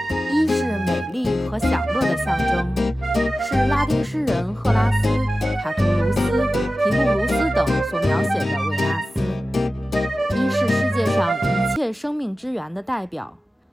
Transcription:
Already playing: accordion A#5
0.09 upright bass F2, steel-string acoustic guitar F3 C4 D#4 G#4
0.48 steel-string acoustic guitar F3 C4 D#4 G#4, accordion G#5
0.87 steel-string acoustic guitar F3 C4 D#4 G#4
1.24 upright bass C2, steel-string acoustic guitar F3 C4 D#4 G#4
1.61 upright bass D#2, steel-string acoustic guitar F3 C4 D#4 G#4, accordion F5
1.87 accordion D5
2.01 upright bass D2, steel-string acoustic guitar F3 C4 D#4 G#4, accordion D#5
2.26 accordion G5
2.38 upright bass C2, steel-string acoustic guitar C3 G3 A#3 D#4 G4
2.76 steel-string acoustic guitar C3 G3 A#3 D#4 G4
3.02 accordion F5
3.14 steel-string acoustic guitar C3 G3 A#3 D#4 G4, accordion D#5
3.39 accordion F5
3.52 upright bass G1, steel-string acoustic guitar C3 G3 A#3 D#4 G4, accordion G5
3.76 accordion C6
3.90 upright bass C2, steel-string acoustic guitar C3 G3 A#3 D#4 G4
4.27 upright bass A#1, steel-string acoustic guitar C3 G3 A#3 D#4 G4
4.65 upright bass G#1, steel-string acoustic guitar D#3 F#3 C4 D#4 G#4
4.69 accordion F#5
4.91 accordion A#5
5.03 steel-string acoustic guitar D#3 F#3 C4 D#4 G#4, accordion C6
5.27 accordion G#5
5.41 steel-string acoustic guitar D#3 F#3 C4 D#4 G#4, accordion F#5
5.65 accordion D#5
5.77 upright bass G1, steel-string acoustic guitar D3 F3 B3 D4 G4, accordion D5
6.00 accordion B4
6.16 steel-string acoustic guitar D3 F3 B3 D4 G4, accordion A#4
6.38 accordion D5
6.53 steel-string acoustic guitar D3 F3 B3 D4 G4, accordion B4
6.77 accordion D5
6.90 upright bass C2, steel-string acoustic guitar C3 G3 A#3 D#4 G4, accordion D#5
7.05 accordion D5
7.18 accordion D#5
7.28 steel-string acoustic guitar C3 G3 A#3 D#4 G4, accordion F5
7.54 accordion D5
7.67 steel-string acoustic guitar C3 G3 A#3 D#4 G4, accordion C5
7.93 accordion D5
8.02 upright bass G2, steel-string acoustic guitar C3 G3 A#3 D#4 G4, accordion D#5
8.29 accordion G5
8.40 steel-string acoustic guitar C3 G3 A#3 D#4 G4
8.45 accordion A#5
8.56 accordion D6
8.71 accordion A#5
8.78 steel-string acoustic guitar C3 G3 A#3 D#4 G4
9.16 upright bass C2, steel-string acoustic guitar C3 G3 A#3 D#4 G4
9.54 steel-string acoustic guitar C3 G3 A#3 D#4 G4
9.92 steel-string acoustic guitar C3 G3 A#3 D#4 G4, accordion D#5
10.17 accordion D5
10.29 upright bass G2, steel-string acoustic guitar C3 G3 A#3 D#4 G4, accordion C5
10.53 accordion D5
10.68 steel-string acoustic guitar C3 G3 A#3 D#4 G4, accordion D#5
10.92 accordion C#5
11.05 steel-string acoustic guitar C3 G3 A#3 D#4 G4, accordion D5
11.27 accordion F5
11.42 upright bass C2, steel-string acoustic guitar C3 G3 A#3 D#4 G4

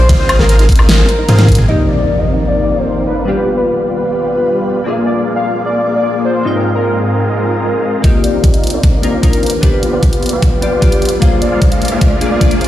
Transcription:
Already playing: soft synth lead C5
0.09 808-style bass G#1, supersaw synth C4 F4 G#4 D#5 F5, synth arpeggio sound C4, kick, closed hi-hat, ride
0.19 synth arpeggio sound D#4, soft synth lead C5
0.29 synth arpeggio sound F4, closed hi-hat, high woodblock
0.39 808-style bass G#1, supersaw synth C4 F4 G#4 D#5 F5, synth arpeggio sound G#4, soft synth lead A#4, snare
0.49 synth arpeggio sound C5, closed hi-hat
0.59 synth arpeggio sound D#4, closed hi-hat
0.69 synth arpeggio sound C4, kick, closed hi-hat, open hi-hat
0.76 808-style bass G#1, supersaw synth C4 F4 G#4 D#5 F5, synth arpeggio sound D#4, soft synth lead A#4, closed hi-hat, high woodblock
0.89 synth arpeggio sound F4, snare, closed hi-hat
0.99 synth arpeggio sound G#4
1.09 synth arpeggio sound C5, closed hi-hat
1.19 synth arpeggio sound D#4
1.28 808-style bass G#2, synth arpeggio sound C4, supersaw synth C4 F4 G#4 D#5 F5, closed hi-hat, high tom
1.39 synth arpeggio sound D#4, snare, closed hi-hat, high tom
1.48 synth arpeggio sound F4, kick, closed hi-hat
1.52 closed hi-hat
1.55 808-style bass G#1, supersaw synth C4 F4 G#4 D#5 G#5, synth arpeggio sound G#4, closed hi-hat, mid tom
1.66 synth keys C3 F3 A#3 D#4 D5, ambient pad D#3 A#3 F4 C5 D5, supersaw synth C4 D#4 A#4 D5, soft synth lead D#5, impact
1.70 synth keys G4
1.88 soft synth lead D5
2.18 soft synth lead D#5
2.48 soft synth lead D5
2.78 soft synth lead C5
3.07 soft synth lead B4
3.25 synth keys G3 B3 D4 F4, ambient pad G3 F4 B4, supersaw synth B3 F4 G4 D5 F5
3.29 synth keys G4
3.37 soft synth lead B4
3.57 soft synth lead B4
3.97 soft synth lead B4
4.84 synth keys A#3 C4 D4 F4, ambient pad A#3 G#4 D5, supersaw synth A#3 F4 G#4 D5 F5, soft synth lead F5
4.88 synth keys G#4
5.06 soft synth lead D5
5.36 soft synth lead F5
5.66 soft synth lead D5
5.96 soft synth lead D5
6.25 soft synth lead C5
6.43 supersaw synth G#2 C4 F4 G#4 D#5 F5, synth keys G#3 C4 D#4 F4 G5, ambient pad G#3 F4 D#5
6.55 soft synth lead A#4
6.75 soft synth lead A#4
7.15 soft synth lead A#4
8.02 ambient pad D#3 A#3 F4 C5 D5, synth keys A#3 D#4 F4 D5, supersaw synth C4 D#4 A#4 D5, soft synth lead D#5, kick, closed hi-hat, riser
8.06 synth keys G4
8.24 soft synth lead D5, closed hi-hat
8.34 supersaw synth C4 D#4 A#4 D5 F5
8.44 kick, closed hi-hat
8.54 soft synth lead D#5, closed hi-hat
8.64 closed hi-hat
8.67 closed hi-hat
8.70 supersaw synth C4 D#4 A#4 D5 F5, closed hi-hat
8.83 soft synth lead D5, kick, closed hi-hat
9.02 synth keys A#3 D4 D#4 F4 A#4, supersaw synth C4 D#4 A#4 D5 F5, closed hi-hat
9.13 soft synth lead C5
9.22 synth keys A#3 D4 D#4 F4 A#4, kick, closed hi-hat
9.33 supersaw synth C4 D#4 A#4 D5 F5, closed hi-hat
9.43 soft synth lead B4, closed hi-hat
9.46 closed hi-hat
9.50 closed hi-hat
9.61 ambient pad G3 B4, synth keys B3 D4 F4 G4, supersaw synth B3 F4 G4 D5 F5, kick, closed hi-hat
9.65 synth keys B4
9.73 soft synth lead B4
9.83 closed hi-hat
9.93 supersaw synth B3 F4 G4 D5 F5, soft synth lead B4
10.03 kick, closed hi-hat
10.13 closed hi-hat
10.23 closed hi-hat
10.26 closed hi-hat
10.29 supersaw synth B3 F4 G4 D5 F5, soft synth lead B4, closed hi-hat
10.42 kick, closed hi-hat
10.61 synth keys B3 D4 F4 G4 D5, supersaw synth B3 F4 G4 D5 F5, closed hi-hat
10.81 synth keys B3 D4 F4 G4 D5, kick, closed hi-hat
10.92 supersaw synth B3 F4 G4 D5 F5, closed hi-hat
11.02 closed hi-hat
11.05 closed hi-hat
11.09 closed hi-hat
11.20 synth keys A#3 D4 F4 G#4, ambient pad A#3 G#4 D5, supersaw synth A#3 F4 G#4 D5 F5, soft synth lead F5, kick, closed hi-hat
11.24 synth keys C5
11.42 soft synth lead D5, closed hi-hat
11.52 supersaw synth A#3 F4 G#4 D5 F5
11.62 kick, closed hi-hat
11.72 soft synth lead F5, closed hi-hat
11.82 closed hi-hat
11.85 closed hi-hat
11.88 supersaw synth A#3 F4 G#4 D5 F5, closed hi-hat
12.01 soft synth lead D5, kick, closed hi-hat
12.20 synth keys A#3 D4 F4 G#4 D5, supersaw synth A#3 F4 G#4 D5 F5, closed hi-hat
12.31 soft synth lead D5
12.40 synth keys A#3 D4 F4 G#4 D5, kick, closed hi-hat
12.51 supersaw synth A#3 F4 G#4 D5 F5, closed hi-hat
12.61 soft synth lead C5, closed hi-hat
12.64 closed hi-hat

